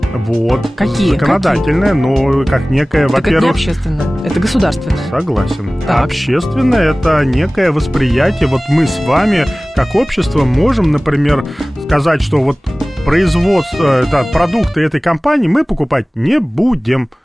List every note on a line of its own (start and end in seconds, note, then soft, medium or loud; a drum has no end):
0.00 0.30 F2 loud
0.00 0.15 D3 medium
0.00 0.22 E3 medium
0.00 0.15 G3 medium
0.00 0.22 A3 medium
0.00 0.15 C4 medium
0.00 0.22 C4 medium
0.00 0.15 F4 medium
0.00 0.22 G4 medium
0.00 0.16 C5 medium
0.00 kick loud
0.00 ride medium
0.33 muted clean electric guitar stroke soft
0.33 hi-hat pedal medium
0.33 ride medium
0.49 0.62 A1 medium
0.49 0.59 D3 medium
0.49 0.59 G3 medium
0.49 0.63 A3 medium
0.49 0.59 C4 medium
0.49 0.63 C4 medium
0.49 0.59 F4 medium
0.49 0.64 G4 medium
0.49 0.59 A4 loud
0.49 kick medium
0.49 snare soft
0.63 0.72 C5 soft
0.63 muted clean electric guitar stroke soft
0.63 snare loud
0.63 ride medium
0.79 0.93 F1 medium
0.79 1.27 D3 medium
0.79 1.27 G3 medium
0.79 1.27 C4 medium
0.79 1.28 F4 medium
0.79 1.28 C5 medium
0.79 muted clean electric guitar stroke soft
0.94 1.10 E3 medium
0.94 1.10 A3 medium
0.94 1.09 C4 medium
0.94 1.09 G4 medium
0.94 hi-hat pedal medium
0.94 ride medium
1.10 1.38 C2 medium
1.10 muted clean electric guitar stroke soft
1.10 kick medium
1.10 ride medium
1.24 ride medium
1.42 muted clean electric guitar stroke soft
1.55 1.83 A1 medium
1.55 1.84 D3 loud
1.55 1.84 G3 medium
1.55 1.85 C4 loud
1.55 1.84 F4 medium
1.55 1.85 A4 loud
1.55 1.71 A5 medium
1.55 hi-hat pedal medium
1.55 ride medium
1.71 1.85 G5 medium
1.71 muted clean electric guitar stroke soft
1.71 snare soft
1.85 2.00 F1 medium
1.85 2.04 E3 medium
1.85 2.05 A3 medium
1.85 2.05 C4 medium
1.85 2.05 G4 medium
1.85 2.00 F5 medium
1.85 snare loud
1.85 ride medium
2.01 2.59 D3 medium
2.01 2.59 G3 medium
2.01 2.59 C4 medium
2.01 2.59 F4 medium
2.01 2.59 A4 medium
2.01 2.15 F5 medium
2.01 muted upright bass stroke soft
2.16 2.31 C2 medium
2.16 2.45 D5 medium
2.16 muted clean electric guitar stroke soft
2.16 kick medium
2.16 hi-hat pedal medium
2.16 ride medium
2.32 muted upright bass stroke soft
2.32 muted clean electric guitar stroke soft
2.32 ride medium
2.46 2.74 F1 loud
2.46 2.66 E3 medium
2.46 2.66 A3 medium
2.46 2.67 C4 medium
2.46 2.67 G4 medium
2.46 kick loud
2.46 ride medium
2.77 muted clean electric guitar stroke soft
2.77 hi-hat pedal medium
2.77 ride medium
2.93 3.06 F1 medium
2.93 3.02 D3 loud
2.93 3.02 G3 medium
2.93 3.07 A3 soft
2.93 3.02 C4 medium
2.93 3.07 C4 medium
2.93 3.03 F4 medium
2.93 3.08 G4 medium
2.93 3.03 G4 loud
2.93 kick medium
2.93 snare soft
3.08 3.17 C5 soft
3.08 muted clean electric guitar stroke soft
3.08 snare loud
3.08 ride medium
3.23 3.37 F1 medium
3.23 3.70 D3 medium
3.23 3.71 G3 medium
3.23 3.71 C4 medium
3.23 3.71 F4 medium
3.23 3.71 A4 medium
3.23 muted clean electric guitar stroke soft
3.38 3.55 E3 medium
3.38 3.54 A3 medium
3.38 3.54 C4 medium
3.38 3.54 G4 medium
3.38 muted upright bass stroke soft
3.38 hi-hat pedal medium
3.38 ride medium
3.54 3.94 F1 medium
3.54 muted clean electric guitar stroke soft
3.54 kick medium
3.54 ride medium
3.69 ride medium
3.86 muted clean electric guitar stroke soft
3.98 4.13 F1 medium
3.98 4.27 D3 loud
3.98 4.28 G3 loud
3.98 4.28 C4 medium
3.98 4.28 F4 medium
3.98 4.28 A4 loud
3.98 hi-hat pedal medium
3.98 ride medium
4.15 muted clean electric guitar stroke soft
4.15 snare soft
4.29 4.60 F1 medium
4.29 4.49 E3 medium
4.29 4.49 A3 medium
4.29 4.49 C4 medium
4.29 4.49 G4 medium
4.29 snare loud
4.29 ride medium
4.46 5.03 D3 medium
4.46 5.03 G3 medium
4.46 5.04 C4 medium
4.46 5.03 F4 medium
4.46 5.04 C5 medium
4.46 snare soft
4.59 4.74 A1 medium
4.59 muted clean electric guitar stroke soft
4.59 kick medium
4.59 hi-hat pedal medium
4.59 ride medium
4.76 muted clean electric guitar stroke soft
4.76 ride medium
4.90 5.17 F2 loud
4.90 5.10 E3 medium
4.90 5.10 A3 medium
4.90 5.10 C4 medium
4.90 5.10 G4 medium
4.90 kick loud
4.90 ride medium
5.20 muted clean electric guitar stroke soft
5.20 hi-hat pedal medium
5.20 ride medium
5.36 5.49 A1 medium
5.36 5.45 D3 medium
5.36 5.46 G3 medium
5.36 5.51 A3 soft
5.36 5.46 C4 medium
5.36 5.51 C4 medium
5.36 5.46 F4 medium
5.36 5.51 G4 medium
5.36 5.46 A4 loud
5.36 kick medium
5.36 snare soft
5.50 muted clean electric guitar stroke soft
5.50 snare loud
5.50 ride medium
5.66 5.80 F1 medium
5.66 6.14 D3 medium
5.66 6.14 G3 medium
5.66 6.14 C4 medium
5.66 6.14 F4 medium
5.66 6.14 A4 medium
5.66 muted clean electric guitar stroke soft
5.80 5.98 E3 medium
5.80 5.96 A3 medium
5.80 5.96 C4 medium
5.80 5.95 G4 medium
5.80 hi-hat pedal medium
5.80 ride medium
5.97 6.25 C2 medium
5.97 muted clean electric guitar stroke soft
5.97 kick medium
5.97 ride medium
6.11 ride medium
6.27 muted clean electric guitar stroke soft
6.41 6.70 A1 medium
6.41 6.71 D3 medium
6.41 6.71 G3 medium
6.41 6.71 C4 medium
6.41 6.71 F4 medium
6.41 6.71 G4 loud
6.41 6.71 D5 medium
6.41 hi-hat pedal medium
6.41 ride medium
6.58 muted clean electric guitar stroke soft
6.58 snare soft
6.72 7.00 G1 medium
6.72 6.92 E3 medium
6.72 6.92 A3 medium
6.72 6.92 C4 medium
6.72 6.92 G4 medium
6.72 6.88 E5 medium
6.72 snare medium
6.72 ride medium
6.89 7.34 D3 medium
6.89 7.34 G3 medium
6.89 7.34 C4 medium
6.89 7.34 F4 medium
6.89 7.34 A4 medium
6.89 7.03 G5 medium
6.89 snare soft
7.03 7.30 F1 medium
7.03 7.32 A5 medium
7.03 muted clean electric guitar stroke soft
7.03 kick medium
7.03 hi-hat pedal medium
7.03 ride medium
7.19 muted clean electric guitar stroke soft
7.19 ride medium
7.33 7.48 F1 medium
7.33 kick medium
7.33 crash medium
7.49 ride medium
7.64 muted upright bass stroke soft
7.64 hi-hat pedal medium
7.79 8.07 E1 medium
7.79 7.98 D3 medium
7.79 7.99 G3 medium
7.79 7.99 C4 medium
7.79 7.99 F4 medium
7.79 7.99 A4 medium
7.79 kick medium
7.79 ride medium
7.94 8.30 C5 medium
7.94 snare loud
7.94 ride medium
8.10 8.38 E1 medium
8.10 8.19 D3 medium
8.10 8.20 G3 medium
8.10 8.20 C4 medium
8.10 8.20 F4 medium
8.10 8.20 C5 medium
8.10 kick medium
8.10 ride medium
8.24 8.32 F4 soft
8.24 8.33 C5 soft
8.24 hi-hat pedal medium
8.28 8.59 E5 medium
8.41 8.54 F1 medium
8.41 kick medium
8.41 ride medium
8.55 8.88 F5 medium
8.55 ride medium
8.72 muted upright bass stroke soft
8.72 ride medium
8.85 9.00 F2 medium
8.85 9.05 D3 medium
8.85 9.05 G3 medium
8.85 9.06 C4 medium
8.85 9.06 F4 medium
8.85 9.06 A4 medium
8.85 9.16 E5 medium
8.85 hi-hat pedal medium
9.02 ride soft
9.16 9.30 E1 medium
9.16 9.24 F4 soft
9.16 9.25 A4 soft
9.16 9.48 F5 medium
9.16 snare medium
9.16 ride medium
9.32 9.51 D3 medium
9.32 9.51 G3 medium
9.32 9.51 C4 medium
9.32 9.51 F4 medium
9.32 9.52 A4 medium
9.32 muted upright bass stroke soft
9.32 snare soft
9.32 ride medium
9.46 9.61 F2 medium
9.46 9.76 E5 medium
9.46 kick medium
9.46 hi-hat pedal medium
9.62 9.70 F4 soft
9.62 9.71 G4 soft
9.62 muted upright bass stroke soft
9.62 ride medium
9.76 9.92 A#1 medium
9.76 10.13 D#5 medium
9.76 kick medium
9.76 ride medium
9.92 ride medium
10.07 muted upright bass stroke soft
10.07 hi-hat pedal medium
10.16 10.25 D#5 soft
10.23 10.51 G#1 medium
10.23 10.43 C3 medium
10.23 10.43 F3 medium
10.23 10.43 A#3 medium
10.23 10.43 D#4 medium
10.23 10.43 G#4 medium
10.23 10.85 C#5 medium
10.23 kick medium
10.23 ride medium
10.37 snare medium
10.37 ride medium
10.54 10.81 G#1 medium
10.54 10.64 C3 medium
10.54 10.64 F3 medium
10.54 10.64 A#3 medium
10.54 10.64 D#4 medium
10.54 10.64 G#4 medium
10.54 kick medium
10.54 ride medium
10.68 10.77 D#4 soft
10.68 10.78 G#4 soft
10.68 hi-hat pedal medium
10.84 10.97 A#1 medium
10.84 kick medium
10.84 ride soft
10.98 11.13 D#2 loud
10.98 ride medium
11.14 muted upright bass stroke soft
11.14 ride soft
11.28 11.49 C3 medium
11.28 11.44 D#3 medium
11.28 11.50 F3 medium
11.28 11.50 A#3 medium
11.28 11.50 D#4 medium
11.28 11.51 G4 loud
11.28 kick medium
11.28 hi-hat pedal medium
11.45 ride soft
11.59 11.74 C#2 medium
11.59 11.68 D#4 soft
11.59 snare medium
11.59 ride medium
11.63 11.69 A#4 soft
11.75 11.94 C3 medium
11.75 11.94 F3 medium
11.75 11.94 A#3 medium
11.75 11.95 D#4 medium
11.75 11.95 G4 medium
11.75 muted upright bass stroke soft
11.75 ride medium
11.89 12.04 D#3 medium
11.89 kick medium
11.89 hi-hat pedal medium
12.06 12.13 D#4 soft
12.06 12.14 G4 soft
12.06 muted upright bass stroke soft
12.06 ride medium
12.20 12.35 G#1 medium
12.20 kick medium
12.20 ride medium
12.36 snare soft
12.36 ride medium
12.50 muted upright bass stroke soft
12.50 hi-hat pedal medium
12.66 12.94 G1 medium
12.66 12.86 C3 medium
12.66 12.86 F3 medium
12.66 12.86 A#3 medium
12.66 12.86 D#4 medium
12.66 12.86 G4 medium
12.66 kick medium
12.66 snare soft
12.66 ride medium
12.80 13.14 C5 medium
12.80 snare loud
12.80 ride medium
12.96 13.25 G1 medium
12.96 13.06 C3 medium
12.96 13.07 F3 medium
12.96 13.07 A#3 medium
12.96 13.07 D#4 medium
12.96 13.07 A#4 medium
12.96 kick medium
12.96 ride soft
13.11 13.20 G4 soft
13.11 13.44 D#5 medium
13.11 hi-hat pedal medium
13.27 13.41 G#1 medium
13.27 kick medium
13.27 ride medium
13.41 13.74 F5 medium
13.41 ride medium
13.57 muted upright bass stroke soft
13.57 ride medium
13.71 13.87 G#2 medium
13.71 13.92 C3 medium
13.71 13.92 F3 medium
13.71 13.92 A#3 medium
13.71 13.93 D#4 medium
13.71 13.93 G4 medium
13.71 14.02 D#5 medium
13.71 hi-hat pedal medium
13.87 ride medium
14.02 14.18 G1 medium
14.02 14.11 D#4 soft
14.02 14.34 F5 medium
14.02 snare medium
14.02 ride medium
14.19 14.38 C3 medium
14.19 14.38 F3 medium
14.19 14.38 A#3 medium
14.19 14.38 D#4 medium
14.19 14.38 A#4 medium
14.19 snare soft
14.19 ride medium
14.32 14.48 G#2 medium
14.32 14.64 D#5 medium
14.32 kick medium
14.32 hi-hat pedal medium
14.48 14.57 D#4 soft
14.48 14.57 G#4 soft
14.48 muted upright bass stroke soft
14.48 snare soft
14.48 ride medium
14.62 14.74 G1 loud
14.62 14.74 D5 medium
14.62 kick medium
14.62 ride medium